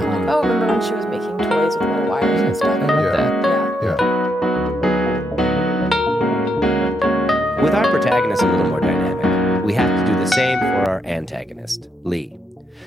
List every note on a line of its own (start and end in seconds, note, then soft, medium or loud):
0.00 0.25 F#3 medium
0.00 0.25 C#4 medium
0.00 0.25 D#4 medium
0.00 0.25 G#4 medium
0.00 0.73 A#4 medium
0.43 0.70 F#3 medium
0.43 0.70 C#4 medium
0.43 0.70 D#4 medium
0.43 0.69 F#4 loud
0.69 1.25 G#3 medium
0.69 1.25 E4 medium
0.69 1.25 F#4 medium
0.69 1.48 G#4 medium
1.39 1.63 G#3 medium
1.39 1.63 E4 medium
1.39 1.63 F#4 loud
1.51 2.65 A#4 medium
1.80 2.04 G#3 medium
1.80 2.04 A#3 medium
1.80 2.04 C#4 medium
1.80 2.04 F#4 medium
2.22 2.45 G#3 medium
2.22 2.45 A#3 medium
2.22 2.45 C#4 medium
2.22 2.45 F#4 loud
2.61 2.94 G#3 medium
2.61 2.94 A#3 medium
2.61 2.94 C#4 medium
2.61 2.94 F#4 medium
2.61 2.74 C#5 medium
2.89 3.41 D#5 medium
3.18 3.65 G#3 medium
3.18 3.65 A#3 medium
3.18 3.65 C#4 medium
3.18 3.65 F#4 medium
3.44 3.96 C#5 medium
3.99 4.24 F#3 medium
3.99 4.24 B3 medium
3.99 4.24 D#4 medium
3.99 4.24 F#4 medium
3.99 5.98 B4 medium
4.42 4.65 F#3 medium
4.42 4.65 B3 medium
4.42 4.65 D#4 medium
4.42 4.65 F#4 medium
4.83 5.14 F#3 medium
4.83 5.14 B3 medium
4.83 5.14 D#4 medium
4.83 5.14 G#4 loud
5.38 5.85 F#3 loud
5.38 5.85 B3 medium
5.38 5.85 D#4 medium
5.38 5.85 F#4 loud
5.92 6.98 A#4 loud
6.21 6.44 G#3 medium
6.21 6.44 A#3 medium
6.21 6.44 C#4 medium
6.21 6.44 F#4 medium
6.62 6.86 G#3 loud
6.62 6.86 A#3 medium
6.62 6.86 C#4 medium
6.62 6.86 F#4 loud
7.02 7.35 G#3 medium
7.02 7.35 A#3 medium
7.02 7.35 C#4 medium
7.02 7.35 F#4 medium
7.02 7.31 C#5 medium
7.29 7.87 D#5 loud
7.58 8.05 G#3 medium
7.58 8.05 A#3 medium
7.58 8.05 C#4 medium
7.58 8.05 F#4 medium
7.84 8.11 C#5 loud
8.12 8.41 B4 loud
8.39 8.64 F#2 medium
8.39 8.64 A#3 medium
8.39 8.64 C#4 medium
8.39 8.64 D#4 medium
8.39 8.64 F#4 medium
8.39 10.39 A#4 medium
8.82 9.06 F#2 medium
8.82 9.06 A#3 medium
8.82 9.06 C#4 medium
8.82 9.06 D#4 medium
8.82 9.06 F#4 medium
9.23 9.55 F#2 medium
9.23 9.55 A#3 medium
9.23 9.55 C#4 medium
9.23 9.55 D#4 medium
9.23 9.55 F#4 loud
9.79 10.26 F#2 loud
9.79 10.26 A#3 medium
9.79 10.26 C#4 medium
9.79 10.26 D#4 medium
9.79 10.26 F#4 loud
10.32 10.86 F#5 loud
10.61 10.85 A#3 medium
10.61 10.85 C#4 medium
10.61 10.85 F#4 medium
10.61 10.85 G#4 medium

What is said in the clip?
I'm like, oh, remember when she was making toys with little wires Yeah, and stuff? I love Yeah. that. yeah. Yeah. With our protagonist a little more dynamic, we have to do the same for our antagonist, Lee.